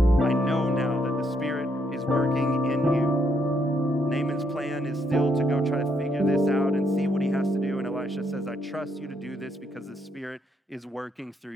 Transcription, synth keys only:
0.00 0.21 G3 medium
0.00 0.21 D4 medium
0.00 0.20 F4 medium
0.00 0.21 A4 medium
0.00 0.20 C5 loud
0.18 1.45 C3 medium
0.18 1.46 C4 medium
0.18 1.46 E4 medium
0.18 1.47 A#4 medium
0.18 1.47 D5 medium
2.08 2.84 C3 medium
2.08 2.83 C4 medium
2.08 2.16 D4 medium
2.08 2.86 A#4 medium
2.08 2.86 D5 medium
2.16 2.84 E4 medium
2.84 4.11 D3 medium
2.84 4.12 C4 medium
2.84 4.12 E4 medium
2.84 4.13 F4 medium
2.84 4.13 D5 medium
5.11 6.08 D3 medium
5.11 6.09 C4 medium
5.11 6.09 F4 medium
5.11 6.10 A4 medium
5.11 5.88 E5 medium
5.11 5.48 G5 medium
5.51 5.86 F5 medium
5.71 5.88 D5 medium
5.89 6.08 D5 medium
5.89 6.08 E5 medium
6.09 6.45 D5 medium
6.20 9.44 G3 medium
6.20 9.48 D4 medium
6.27 9.51 F4 medium
6.27 9.55 A4 medium
6.34 9.59 A#4 medium

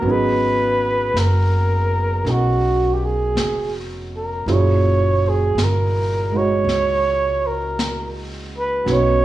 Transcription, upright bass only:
0.02 1.10 G#1 medium
1.14 2.21 F#1 medium
2.25 3.32 B1 medium
3.35 4.42 F1 medium
4.46 5.53 F#1 medium
5.55 6.62 G1 medium
6.64 8.82 C#2 medium
8.86 9.24 B1 medium

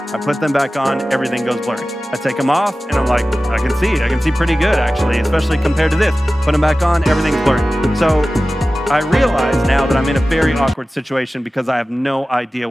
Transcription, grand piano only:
0.00 0.81 G#3 medium
0.00 0.81 B3 medium
0.00 0.82 D#4 medium
0.00 0.82 F#4 medium
0.00 0.82 A#4 medium
0.85 2.88 G#3 medium
0.85 2.88 C4 medium
0.85 2.89 C#4 medium
0.85 2.89 F4 medium
0.85 2.89 A#4 medium
2.92 4.95 A3 medium
2.92 4.95 C#4 medium
2.92 4.96 D4 medium
2.92 4.45 F#4 medium
2.92 4.45 B4 medium
4.48 4.73 B4 medium
4.48 4.72 G#5 medium
4.74 4.88 A4 medium
4.74 4.87 F#5 medium
4.89 5.13 F#4 medium
4.89 5.13 D5 medium
4.99 7.02 G#3 medium
4.99 7.02 C#4 medium
4.99 7.02 D#4 medium
4.99 7.03 E4 medium
4.99 7.03 B4 medium
7.06 7.27 G#3 medium
7.06 7.27 B3 medium
7.06 7.28 D#4 medium
7.06 7.28 F#4 medium
7.06 7.28 A#4 loud
7.32 8.15 G#3 medium
7.32 8.15 B3 medium
7.32 8.16 D#4 medium
7.32 8.16 F#4 medium
7.32 8.16 G#4 loud
9.13 9.34 A#3 medium
9.13 9.34 C#4 medium
9.13 9.34 F4 medium
9.13 9.35 G#4 medium
9.13 9.35 C5 loud
9.39 10.22 A#3 medium
9.39 10.22 C#4 medium
9.39 10.22 F4 medium
9.39 10.23 G#4 medium
9.39 10.23 A#4 loud

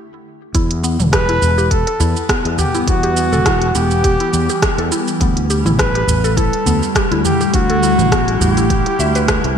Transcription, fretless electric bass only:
0.55 0.96 E2 loud
0.99 1.39 E1 loud
1.42 1.83 E1 medium
2.00 2.14 E2 medium
2.45 2.56 E2 medium
2.87 3.29 E2 medium
3.32 3.72 E1 medium
3.75 4.16 E1 medium
4.33 4.47 E2 medium
4.78 4.89 E2 medium
5.20 5.62 D2 medium
5.65 6.04 A1 medium
6.07 6.49 A1 medium
6.66 6.80 D2 medium
7.11 7.22 D2 loud
7.54 7.95 D2 medium
7.99 8.38 A1 medium
8.41 8.82 A1 medium
8.99 9.40 D2 medium
9.44 9.55 C2 medium

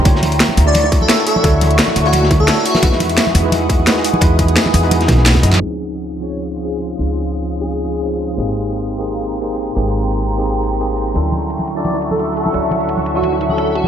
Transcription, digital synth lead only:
0.67 0.87 D5 medium
1.02 1.22 A4 medium
1.27 1.48 A4 loud
2.05 2.26 F#4 loud
2.40 2.64 A4 medium
2.65 2.86 F#4 loud
6.22 6.42 C#5 medium
6.56 6.77 G#4 medium
6.99 7.20 F4 medium
7.60 8.09 G#4 medium
11.76 11.97 D5 medium
12.11 12.32 A4 medium
12.37 12.58 A4 medium
13.15 13.36 F#4 medium
13.50 13.74 A4 medium
13.75 13.87 F#4 medium

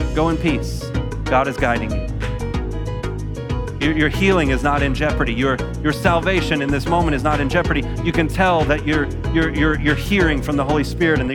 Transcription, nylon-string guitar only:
0.00 0.13 B4 medium
0.00 0.12 D#5 medium
0.31 0.45 G#4 medium
0.31 0.44 B4 medium
0.49 0.60 A#4 medium
0.49 0.59 C#5 medium
0.81 0.92 A#4 medium
0.81 0.91 C#5 medium
0.95 1.09 G#4 medium
0.95 1.08 B4 medium
1.45 1.56 G#4 medium
1.45 1.55 B4 medium
1.77 1.88 A#4 medium
1.77 1.87 C#5 medium
1.91 2.04 B4 medium
1.91 2.04 D#5 medium
2.23 2.36 G#4 medium
2.23 2.36 B4 medium
2.41 2.52 F#4 medium
2.41 2.51 A#4 medium
2.72 2.83 E4 medium
2.72 2.83 G#4 medium
2.87 3.00 G#4 medium
2.87 3.00 B4 medium
3.36 3.47 A#4 medium
3.36 3.47 C#5 medium
3.51 3.64 G#4 medium
3.51 3.64 B4 medium
3.83 3.96 E4 medium
3.83 3.96 G#4 medium
4.14 4.28 E4 medium
4.14 4.27 G#4 medium
4.46 4.60 G#4 medium
4.46 4.59 B4 medium
4.78 4.92 A#4 medium
4.78 4.91 C#5 medium
5.10 5.24 B4 medium
5.10 5.23 D#5 medium
5.42 5.56 G#4 medium
5.42 5.55 B4 medium
5.60 5.71 A#4 medium
5.60 5.70 C#5 medium
5.91 6.03 A#4 medium
5.91 6.02 C#5 medium
6.06 6.19 G#4 medium
6.06 6.19 B4 medium
6.55 6.66 G#4 medium
6.55 6.66 B4 medium
6.87 6.98 A#4 medium
6.87 6.98 C#5 medium
7.01 7.15 B4 medium
7.01 7.15 D#5 medium
7.33 7.47 G#4 medium
7.33 7.46 B4 medium
7.51 7.62 F#4 medium
7.51 7.62 A#4 medium
7.83 7.94 E4 medium
7.83 7.94 G#4 medium
7.97 8.11 E4 medium
7.97 8.10 G#4 medium
8.47 8.58 D#4 medium
8.47 8.57 F#4 medium
8.61 8.75 D#4 medium
8.61 8.74 F#4 medium
8.93 9.07 E4 medium
8.93 9.06 G#4 medium
9.25 9.39 E4 medium
9.25 9.38 G#4 medium
9.57 9.70 G#4 medium
9.57 9.70 B4 medium
9.89 10.02 A#4 medium
9.89 10.02 C#5 medium
10.21 10.34 B4 medium
10.21 10.34 D#5 medium
10.53 10.66 G#4 medium
10.53 10.66 B4 medium
10.70 10.81 A#4 medium
10.70 10.81 C#5 medium
11.02 11.13 A#4 medium
11.02 11.13 C#5 medium
11.16 11.28 G#4 medium
11.16 11.28 B4 medium

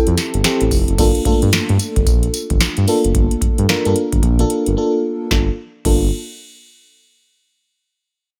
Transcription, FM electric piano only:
0.00 0.44 C4 medium
0.00 0.45 E4 medium
0.00 0.45 G4 medium
0.00 0.46 A4 loud
0.44 0.85 C4 loud
0.44 0.85 E4 medium
0.44 0.86 G4 medium
0.44 0.86 A4 loud
0.99 1.19 A#3 medium
0.99 1.20 D4 medium
0.99 1.20 F4 medium
0.99 1.20 A4 loud
1.26 1.33 A3 medium
1.26 2.03 D4 medium
1.26 2.03 F4 medium
1.26 2.04 A4 loud
1.32 2.06 A#3 medium
2.88 3.46 A#3 loud
2.88 3.46 D4 medium
2.88 3.46 F4 medium
2.88 3.46 A4 loud
3.69 3.80 A#3 medium
3.69 3.81 D4 medium
3.69 3.81 F4 medium
3.69 3.81 A#4 loud
3.85 4.21 A#3 medium
3.85 4.21 D4 medium
3.85 4.21 F4 medium
3.85 4.22 A4 medium
4.39 4.68 A#3 medium
4.39 4.68 D4 medium
4.39 4.68 F4 medium
4.39 4.68 A4 loud
4.77 5.18 A#3 medium
4.77 5.18 D4 medium
4.77 5.18 F4 medium
4.77 5.18 A4 loud
5.32 5.49 A#3 medium
5.32 5.49 D4 medium
5.32 5.49 F4 medium
5.32 5.49 A4 medium
5.85 6.10 A#3 medium
5.85 6.10 D4 medium
5.85 6.10 F4 medium
5.85 6.10 A4 medium

